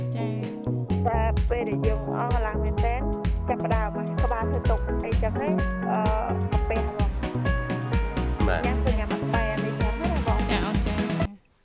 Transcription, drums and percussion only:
0.43 snare medium
0.90 snare medium
1.37 kick loud
1.37 snare medium
1.37 closed hi-hat medium
1.49 closed hi-hat soft
1.72 closed hi-hat medium
1.84 kick loud
1.84 snare medium
1.84 closed hi-hat medium
1.96 closed hi-hat soft
2.19 closed hi-hat medium
2.31 kick loud
2.31 snare medium
2.31 closed hi-hat medium
2.43 closed hi-hat soft
2.66 closed hi-hat soft
2.78 kick loud
2.78 snare medium
2.78 closed hi-hat medium
2.90 closed hi-hat soft
3.13 closed hi-hat medium
3.25 kick loud
3.25 snare medium
3.25 closed hi-hat medium
3.36 closed hi-hat soft
3.60 closed hi-hat medium
3.71 kick loud
3.71 snare medium
3.71 closed hi-hat medium
3.83 closed hi-hat soft
4.07 closed hi-hat medium
4.18 kick loud
4.18 snare medium
4.18 closed hi-hat medium
4.31 closed hi-hat medium
4.54 closed hi-hat medium
4.65 kick loud
4.65 snare medium
4.65 closed hi-hat medium
4.77 closed hi-hat soft
5.00 closed hi-hat medium
5.12 kick loud
5.12 snare medium
5.12 closed hi-hat medium
5.24 closed hi-hat soft
5.47 closed hi-hat medium
5.59 kick loud
5.59 snare medium
5.59 closed hi-hat medium
5.71 closed hi-hat soft
5.94 closed hi-hat medium
6.06 kick loud
6.06 snare medium
6.06 closed hi-hat medium
6.18 closed hi-hat medium
6.41 closed hi-hat medium
6.52 kick loud
6.52 snare medium
6.52 closed hi-hat medium
6.65 closed hi-hat soft
6.76 snare medium
6.88 closed hi-hat medium
6.99 kick loud
6.99 snare medium
6.99 closed hi-hat medium
7.11 closed hi-hat soft
7.23 snare medium
7.35 closed hi-hat medium
7.46 kick loud
7.46 snare medium
7.46 closed hi-hat medium
7.58 closed hi-hat soft
7.70 snare medium
7.82 closed hi-hat medium
7.93 kick loud
7.93 snare medium
7.93 closed hi-hat medium
8.05 closed hi-hat medium
8.17 snare loud
8.29 closed hi-hat medium
8.40 kick loud
8.40 snare medium
8.40 closed hi-hat medium
8.52 closed hi-hat soft
8.64 snare medium
8.75 closed hi-hat medium
8.87 kick loud
8.87 snare loud
8.87 closed hi-hat medium
8.98 closed hi-hat soft
9.10 snare loud
9.10 open hi-hat medium
9.22 closed hi-hat medium
9.34 kick loud
9.34 snare medium
9.34 closed hi-hat medium
9.46 closed hi-hat soft
9.57 snare loud
9.57 open hi-hat medium
9.69 closed hi-hat medium
9.81 kick loud
9.81 snare loud
9.81 closed hi-hat medium
9.93 closed hi-hat medium
10.04 snare loud
10.04 open hi-hat medium
10.16 snare medium
10.16 closed hi-hat medium
10.28 kick loud
10.28 snare loud
10.28 closed hi-hat medium
10.39 snare loud
10.39 closed hi-hat soft
10.51 snare loud
10.51 open hi-hat medium
10.63 snare loud
10.63 closed hi-hat medium
10.74 kick loud
10.74 snare loud
10.74 closed hi-hat medium
10.74 shaker medium
10.86 snare loud
10.86 closed hi-hat soft
10.86 shaker soft
10.98 snare loud
10.98 open hi-hat medium
10.98 shaker soft
11.10 snare loud
11.10 closed hi-hat medium
11.10 shaker medium
11.21 kick loud
11.21 snare loud
11.21 closed hi-hat medium
11.21 shaker medium

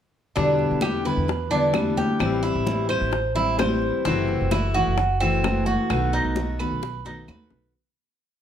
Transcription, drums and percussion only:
0.37 high bongo medium
0.37 high conga soft
0.59 high bongo soft
0.59 high conga soft
0.81 high bongo medium
0.81 high conga medium
0.81 claves medium
1.06 high bongo soft
1.29 high bongo medium
1.29 high conga soft
1.51 high bongo soft
1.51 high conga soft
1.74 high bongo medium
1.74 low bongo medium
1.74 high conga medium
1.74 claves medium
1.98 high conga medium
2.20 high bongo medium
2.20 high conga soft
2.20 claves medium
2.44 high bongo soft
2.44 high conga soft
2.67 high bongo medium
2.67 high conga medium
2.90 high bongo soft
2.90 high conga soft
2.90 claves medium
3.13 high bongo medium
3.13 high conga soft
3.36 high bongo soft
3.36 high conga soft
3.59 high bongo medium
3.59 low bongo medium
3.59 high conga medium
3.59 claves medium
3.82 high conga soft
4.05 high bongo medium
4.05 high conga soft
4.28 high bongo soft
4.28 high conga soft
4.51 high bongo medium
4.51 high conga medium
4.51 claves medium
4.75 high bongo soft
4.98 high bongo medium
4.98 high conga soft
5.21 high bongo soft
5.21 high conga soft
5.44 high bongo medium
5.44 low bongo medium
5.44 high conga medium
5.44 claves medium
5.67 high conga medium
5.90 high bongo medium
5.90 high conga soft
5.90 claves medium
6.13 high bongo soft
6.13 high conga soft
6.36 high bongo medium
6.36 high conga medium
6.59 high bongo soft
6.59 high conga soft
6.59 claves medium
6.82 high bongo medium
6.82 high conga soft
7.05 high conga soft
7.28 low bongo medium
7.28 high conga medium
7.28 claves medium
7.50 low bongo medium
7.50 high conga soft

